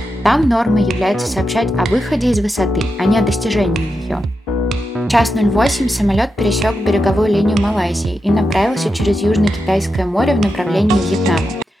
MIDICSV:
0, 0, Header, 1, 7, 480
1, 0, Start_track
1, 0, Tempo, 476190
1, 1391, Time_signature, 4, 2, 24, 8
1, 11718, End_track
2, 0, Start_track
2, 0, Title_t, "Clean electric guitar"
2, 0, Program_c, 0, 27
2, 10991, Note_on_c, 0, 66, 80
2, 11063, Note_off_c, 0, 66, 0
2, 11349, Note_on_c, 0, 61, 77
2, 11422, Note_off_c, 0, 61, 0
2, 11718, End_track
3, 0, Start_track
3, 0, Title_t, "Tine electric piano"
3, 0, Program_c, 1, 4
3, 0, Note_on_c, 1, 59, 91
3, 0, Note_on_c, 1, 62, 78
3, 0, Note_on_c, 1, 66, 80
3, 0, Note_on_c, 1, 69, 95
3, 193, Note_off_c, 1, 59, 0
3, 194, Note_off_c, 1, 62, 0
3, 194, Note_off_c, 1, 66, 0
3, 196, Note_off_c, 1, 69, 0
3, 669, Note_on_c, 1, 59, 84
3, 671, Note_on_c, 1, 62, 75
3, 672, Note_on_c, 1, 66, 75
3, 675, Note_on_c, 1, 71, 93
3, 1212, Note_off_c, 1, 59, 0
3, 1213, Note_off_c, 1, 62, 0
3, 1213, Note_off_c, 1, 66, 0
3, 1215, Note_off_c, 1, 71, 0
3, 1388, Note_on_c, 1, 59, 87
3, 1389, Note_on_c, 1, 62, 76
3, 1391, Note_on_c, 1, 66, 75
3, 1393, Note_on_c, 1, 69, 97
3, 2112, Note_off_c, 1, 59, 0
3, 2113, Note_off_c, 1, 62, 0
3, 2114, Note_off_c, 1, 66, 0
3, 2114, Note_off_c, 1, 69, 0
3, 2590, Note_on_c, 1, 59, 82
3, 2591, Note_on_c, 1, 62, 73
3, 2595, Note_on_c, 1, 66, 76
3, 2596, Note_on_c, 1, 69, 91
3, 3056, Note_off_c, 1, 59, 0
3, 3059, Note_off_c, 1, 66, 0
3, 3061, Note_off_c, 1, 69, 0
3, 3068, Note_on_c, 1, 59, 85
3, 3070, Note_on_c, 1, 63, 80
3, 3071, Note_off_c, 1, 62, 0
3, 3071, Note_on_c, 1, 66, 82
3, 3073, Note_on_c, 1, 69, 99
3, 3837, Note_off_c, 1, 59, 0
3, 3838, Note_off_c, 1, 63, 0
3, 3839, Note_off_c, 1, 66, 0
3, 3840, Note_off_c, 1, 69, 0
3, 4508, Note_on_c, 1, 59, 82
3, 4511, Note_on_c, 1, 63, 75
3, 4512, Note_on_c, 1, 66, 72
3, 4513, Note_on_c, 1, 71, 94
3, 5051, Note_off_c, 1, 59, 0
3, 5053, Note_off_c, 1, 63, 0
3, 5053, Note_off_c, 1, 66, 0
3, 5054, Note_off_c, 1, 71, 0
3, 5228, Note_on_c, 1, 59, 83
3, 5229, Note_on_c, 1, 63, 81
3, 5231, Note_on_c, 1, 66, 79
3, 5233, Note_on_c, 1, 69, 91
3, 5952, Note_off_c, 1, 59, 0
3, 5953, Note_off_c, 1, 63, 0
3, 5953, Note_off_c, 1, 66, 0
3, 5955, Note_off_c, 1, 69, 0
3, 6428, Note_on_c, 1, 59, 83
3, 6430, Note_on_c, 1, 63, 79
3, 6432, Note_on_c, 1, 66, 76
3, 6433, Note_on_c, 1, 69, 89
3, 6896, Note_off_c, 1, 59, 0
3, 6908, Note_on_c, 1, 59, 86
3, 6910, Note_off_c, 1, 63, 0
3, 6910, Note_on_c, 1, 62, 82
3, 6911, Note_off_c, 1, 66, 0
3, 6912, Note_off_c, 1, 69, 0
3, 6912, Note_on_c, 1, 64, 82
3, 6913, Note_on_c, 1, 67, 102
3, 7678, Note_off_c, 1, 59, 0
3, 7679, Note_off_c, 1, 62, 0
3, 7679, Note_off_c, 1, 64, 0
3, 7680, Note_off_c, 1, 67, 0
3, 8348, Note_on_c, 1, 59, 84
3, 8350, Note_on_c, 1, 62, 77
3, 8350, Note_on_c, 1, 64, 75
3, 8352, Note_on_c, 1, 67, 95
3, 8891, Note_off_c, 1, 59, 0
3, 8892, Note_off_c, 1, 62, 0
3, 8893, Note_off_c, 1, 64, 0
3, 8893, Note_off_c, 1, 67, 0
3, 9067, Note_on_c, 1, 59, 85
3, 9068, Note_on_c, 1, 62, 77
3, 9071, Note_on_c, 1, 64, 78
3, 9072, Note_on_c, 1, 67, 95
3, 9791, Note_off_c, 1, 59, 0
3, 9792, Note_off_c, 1, 62, 0
3, 9793, Note_off_c, 1, 64, 0
3, 9794, Note_off_c, 1, 67, 0
3, 10268, Note_on_c, 1, 59, 84
3, 10269, Note_on_c, 1, 62, 77
3, 10270, Note_on_c, 1, 64, 75
3, 10273, Note_on_c, 1, 67, 88
3, 10811, Note_off_c, 1, 59, 0
3, 10812, Note_off_c, 1, 62, 0
3, 10813, Note_off_c, 1, 64, 0
3, 10814, Note_off_c, 1, 67, 0
3, 10986, Note_on_c, 1, 58, 87
3, 10987, Note_on_c, 1, 61, 78
3, 10990, Note_on_c, 1, 66, 78
3, 10991, Note_on_c, 1, 70, 95
3, 11711, Note_off_c, 1, 58, 0
3, 11712, Note_off_c, 1, 61, 0
3, 11713, Note_off_c, 1, 66, 0
3, 11713, Note_off_c, 1, 70, 0
3, 11718, End_track
4, 0, Start_track
4, 0, Title_t, "Supersaw synth"
4, 0, Program_c, 2, 81
4, 10988, Note_on_c, 2, 49, 81
4, 10989, Note_on_c, 2, 54, 73
4, 10989, Note_on_c, 2, 66, 88
4, 10990, Note_on_c, 2, 58, 72
4, 11718, Note_off_c, 2, 49, 0
4, 11718, Note_off_c, 2, 54, 0
4, 11718, Note_off_c, 2, 58, 0
4, 11718, Note_off_c, 2, 66, 0
4, 11718, End_track
5, 0, Start_track
5, 0, Title_t, "Analog synth bass"
5, 0, Program_c, 3, 38
5, 0, Note_on_c, 3, 35, 87
5, 412, Note_off_c, 3, 35, 0
5, 670, Note_on_c, 3, 35, 87
5, 1003, Note_off_c, 3, 35, 0
5, 1150, Note_on_c, 3, 47, 103
5, 1270, Note_on_c, 3, 35, 80
5, 1285, Note_off_c, 3, 47, 0
5, 1353, Note_off_c, 3, 35, 0
5, 1391, Note_on_c, 3, 35, 98
5, 1557, Note_off_c, 3, 35, 0
5, 1630, Note_on_c, 3, 35, 87
5, 1714, Note_off_c, 3, 35, 0
5, 1749, Note_on_c, 3, 35, 84
5, 2332, Note_off_c, 3, 35, 0
5, 2591, Note_on_c, 3, 35, 89
5, 2924, Note_off_c, 3, 35, 0
5, 3070, Note_on_c, 3, 35, 101
5, 3154, Note_off_c, 3, 35, 0
5, 3189, Note_on_c, 3, 35, 85
5, 3273, Note_off_c, 3, 35, 0
5, 3311, Note_on_c, 3, 35, 99
5, 3477, Note_off_c, 3, 35, 0
5, 3551, Note_on_c, 3, 35, 86
5, 3634, Note_off_c, 3, 35, 0
5, 3670, Note_on_c, 3, 35, 88
5, 4252, Note_off_c, 3, 35, 0
5, 4511, Note_on_c, 3, 35, 90
5, 4843, Note_off_c, 3, 35, 0
5, 4990, Note_on_c, 3, 47, 104
5, 5111, Note_on_c, 3, 35, 85
5, 5126, Note_off_c, 3, 47, 0
5, 5194, Note_off_c, 3, 35, 0
5, 5231, Note_on_c, 3, 35, 100
5, 5397, Note_off_c, 3, 35, 0
5, 5470, Note_on_c, 3, 35, 88
5, 5553, Note_off_c, 3, 35, 0
5, 5591, Note_on_c, 3, 35, 87
5, 6172, Note_off_c, 3, 35, 0
5, 6429, Note_on_c, 3, 35, 89
5, 6762, Note_off_c, 3, 35, 0
5, 6911, Note_on_c, 3, 40, 103
5, 6994, Note_off_c, 3, 40, 0
5, 7031, Note_on_c, 3, 40, 85
5, 7114, Note_off_c, 3, 40, 0
5, 7151, Note_on_c, 3, 40, 102
5, 7317, Note_off_c, 3, 40, 0
5, 7391, Note_on_c, 3, 40, 89
5, 7474, Note_off_c, 3, 40, 0
5, 7510, Note_on_c, 3, 40, 91
5, 8092, Note_off_c, 3, 40, 0
5, 8351, Note_on_c, 3, 40, 84
5, 8683, Note_off_c, 3, 40, 0
5, 8831, Note_on_c, 3, 52, 100
5, 8951, Note_on_c, 3, 40, 84
5, 8966, Note_off_c, 3, 52, 0
5, 9034, Note_off_c, 3, 40, 0
5, 9070, Note_on_c, 3, 40, 98
5, 9236, Note_off_c, 3, 40, 0
5, 9311, Note_on_c, 3, 40, 86
5, 9394, Note_off_c, 3, 40, 0
5, 9429, Note_on_c, 3, 40, 89
5, 10011, Note_off_c, 3, 40, 0
5, 10270, Note_on_c, 3, 40, 88
5, 10603, Note_off_c, 3, 40, 0
5, 10750, Note_on_c, 3, 52, 101
5, 10871, Note_on_c, 3, 40, 87
5, 10886, Note_off_c, 3, 52, 0
5, 10954, Note_off_c, 3, 40, 0
5, 10990, Note_on_c, 3, 42, 105
5, 11489, Note_off_c, 3, 42, 0
5, 11718, End_track
6, 0, Start_track
6, 0, Title_t, "Muted clean electric guitar strokes"
6, 11230, Note_on_c, 9, 29, 43
6, 11331, Note_off_c, 9, 29, 0
6, 11470, Note_on_c, 9, 29, 45
6, 11571, Note_off_c, 9, 29, 0
6, 11718, End_track
7, 0, Start_track
7, 0, Title_t, "Drums"
7, 432, Note_on_c, 9, 36, 102
7, 532, Note_off_c, 9, 36, 0
7, 910, Note_on_c, 9, 36, 94
7, 913, Note_on_c, 9, 26, 109
7, 1011, Note_off_c, 9, 36, 0
7, 1014, Note_off_c, 9, 26, 0
7, 1391, Note_on_c, 9, 36, 108
7, 1492, Note_off_c, 9, 36, 0
7, 1871, Note_on_c, 9, 26, 109
7, 1871, Note_on_c, 9, 36, 105
7, 1972, Note_off_c, 9, 26, 0
7, 1972, Note_off_c, 9, 36, 0
7, 2353, Note_on_c, 9, 36, 103
7, 2453, Note_off_c, 9, 36, 0
7, 2831, Note_on_c, 9, 36, 97
7, 2835, Note_on_c, 9, 26, 102
7, 2931, Note_off_c, 9, 36, 0
7, 2936, Note_off_c, 9, 26, 0
7, 3311, Note_on_c, 9, 36, 112
7, 3412, Note_off_c, 9, 36, 0
7, 3790, Note_on_c, 9, 26, 114
7, 3791, Note_on_c, 9, 36, 106
7, 3891, Note_off_c, 9, 26, 0
7, 3892, Note_off_c, 9, 36, 0
7, 4272, Note_on_c, 9, 36, 102
7, 4373, Note_off_c, 9, 36, 0
7, 4750, Note_on_c, 9, 36, 98
7, 4752, Note_on_c, 9, 26, 103
7, 4851, Note_off_c, 9, 36, 0
7, 4853, Note_off_c, 9, 26, 0
7, 5231, Note_on_c, 9, 36, 107
7, 5332, Note_off_c, 9, 36, 0
7, 5710, Note_on_c, 9, 26, 114
7, 5711, Note_on_c, 9, 36, 107
7, 5811, Note_off_c, 9, 26, 0
7, 5812, Note_off_c, 9, 36, 0
7, 6192, Note_on_c, 9, 36, 104
7, 6293, Note_off_c, 9, 36, 0
7, 6670, Note_on_c, 9, 36, 99
7, 6673, Note_on_c, 9, 26, 102
7, 6771, Note_off_c, 9, 36, 0
7, 6774, Note_off_c, 9, 26, 0
7, 7151, Note_on_c, 9, 36, 114
7, 7251, Note_off_c, 9, 36, 0
7, 7630, Note_on_c, 9, 26, 105
7, 7631, Note_on_c, 9, 36, 111
7, 7730, Note_off_c, 9, 26, 0
7, 7731, Note_off_c, 9, 36, 0
7, 8111, Note_on_c, 9, 36, 102
7, 8212, Note_off_c, 9, 36, 0
7, 8589, Note_on_c, 9, 36, 95
7, 8591, Note_on_c, 9, 26, 101
7, 8690, Note_off_c, 9, 36, 0
7, 8692, Note_off_c, 9, 26, 0
7, 9070, Note_on_c, 9, 36, 110
7, 9171, Note_off_c, 9, 36, 0
7, 9549, Note_on_c, 9, 26, 109
7, 9550, Note_on_c, 9, 36, 105
7, 9650, Note_off_c, 9, 26, 0
7, 9651, Note_off_c, 9, 36, 0
7, 10031, Note_on_c, 9, 36, 106
7, 10132, Note_off_c, 9, 36, 0
7, 10509, Note_on_c, 9, 36, 94
7, 10512, Note_on_c, 9, 26, 106
7, 10610, Note_off_c, 9, 36, 0
7, 10613, Note_off_c, 9, 26, 0
7, 10988, Note_on_c, 9, 42, 63
7, 10988, Note_on_c, 9, 49, 90
7, 10988, Note_on_c, 9, 82, 68
7, 10990, Note_on_c, 9, 36, 113
7, 11089, Note_off_c, 9, 42, 0
7, 11089, Note_off_c, 9, 49, 0
7, 11089, Note_off_c, 9, 82, 0
7, 11091, Note_off_c, 9, 36, 0
7, 11108, Note_on_c, 9, 42, 50
7, 11108, Note_on_c, 9, 82, 48
7, 11209, Note_off_c, 9, 42, 0
7, 11209, Note_off_c, 9, 82, 0
7, 11229, Note_on_c, 9, 82, 55
7, 11330, Note_off_c, 9, 82, 0
7, 11347, Note_on_c, 9, 42, 63
7, 11347, Note_on_c, 9, 82, 86
7, 11448, Note_off_c, 9, 42, 0
7, 11448, Note_off_c, 9, 82, 0
7, 11465, Note_on_c, 9, 42, 78
7, 11465, Note_on_c, 9, 82, 80
7, 11466, Note_on_c, 9, 26, 112
7, 11469, Note_on_c, 9, 36, 110
7, 11566, Note_off_c, 9, 42, 0
7, 11566, Note_off_c, 9, 82, 0
7, 11567, Note_off_c, 9, 26, 0
7, 11570, Note_off_c, 9, 36, 0
7, 11589, Note_on_c, 9, 42, 54
7, 11589, Note_on_c, 9, 82, 53
7, 11690, Note_off_c, 9, 42, 0
7, 11690, Note_off_c, 9, 82, 0
7, 11718, End_track
0, 0, End_of_file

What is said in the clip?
Там нормой является сообщать о выходе из высоты, а не о достижении ее. В час 08 самолет пересек береговую линию Малайзии и направился через Южно-Китайское море в направлении Вьетнама.